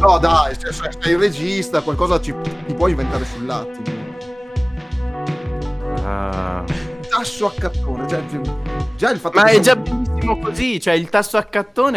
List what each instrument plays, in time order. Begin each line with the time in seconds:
Already playing: tine electric piano E3, string section B3
0.00 808-style bass B1, tine electric piano B3 A4
0.15 tine electric piano E3 B3
0.20 tine electric piano G4
0.33 808-style bass E1, kick, closed hi-hat
0.68 snare, closed hi-hat
1.04 808-style bass D1, snare, closed hi-hat
1.39 closed hi-hat
1.59 closed hi-hat
1.74 open hi-hat
1.93 kick
2.10 808-style bass E1, closed hi-hat
2.27 tine electric piano E3 B3
2.32 tine electric piano G4
2.45 snare, closed hi-hat
2.79 808-style bass B1, tine electric piano E3 B3, closed hi-hat
2.83 tine electric piano A4
2.98 tine electric piano E3 B3, snare
3.02 tine electric piano G4
3.15 kick, closed hi-hat
3.35 closed hi-hat
3.50 closed hi-hat
3.86 snare, closed hi-hat
4.21 closed hi-hat
4.56 808-style bass B1, kick, closed hi-hat
4.77 snare
4.92 808-style bass B1, closed hi-hat
5.10 tine electric piano D3 B3
5.14 tine electric piano F#4
5.27 snare, closed hi-hat
5.46 kick
5.60 808-style bass F#1, tine electric piano D3 B3, closed hi-hat
5.65 tine electric piano A4
5.80 tine electric piano D3 B3
5.85 tine electric piano F#4
5.97 808-style bass B1, kick, closed hi-hat
6.33 snare, closed hi-hat
6.68 808-style bass A1, snare, closed hi-hat
7.03 closed hi-hat
7.23 closed hi-hat
7.39 open hi-hat
7.58 kick
7.74 808-style bass B1, closed hi-hat
7.92 tine electric piano D3 B3
7.97 tine electric piano F#4
8.09 snare, closed hi-hat
8.43 808-style bass F#1, tine electric piano D3 B3, closed hi-hat
8.48 tine electric piano A4
8.63 tine electric piano D3 B3, snare
8.68 tine electric piano F#4
8.80 kick, closed hi-hat
8.99 closed hi-hat
9.15 closed hi-hat
9.50 tine electric piano D3 B3, snare, closed hi-hat
9.55 tine electric piano F#4
9.69 tine electric piano D3 B3
9.74 tine electric piano A4
9.82 tine electric piano E3, closed hi-hat
9.87 808-style bass F#1, tine electric piano B3
9.92 tine electric piano A4
10.06 808-style bass D2
10.21 808-style bass E1, clean electric guitar E4, string section F#5, kick, closed hi-hat, shaker
10.41 snare, shaker
10.57 808-style bass E1, closed hi-hat, shaker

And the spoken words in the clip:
No, dai, se, se sei il regista, qualcosa ci, ti puoi inventare sull'attimo. Ah. Tasso a cattone, cioè, cioè, già il fatto Ma che è già siamo- bellissimo così, cioè il tasso a cattone